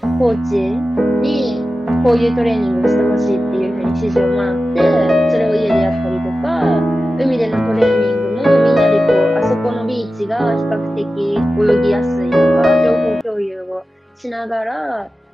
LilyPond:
<<
  \new Staff \with { instrumentName = "Grand piano" } { \time 6/8 \key e \major \tempo 4. = 64 r2. | r2. | r8 b'4 cis''8 dis''4 | e''2~ e''8 r8 |
r8 b'4 cis''8 dis''8 b'8 | a'4. r4. | r8 b'4 cis''8 dis''4 | }
  \new Staff \with { instrumentName = "Grand piano" } { \time 6/8 \key e \major e,4. <gis dis' b'>4. | e,4. <gis dis' b'>4. | e,4. <e dis' gis'>4. | e,4. <e dis' gis'>4. |
a,4. <e cis' gis'>4. | a,4. <e cis' gis'>4. | e,4. <e dis' gis'>4. | }
>>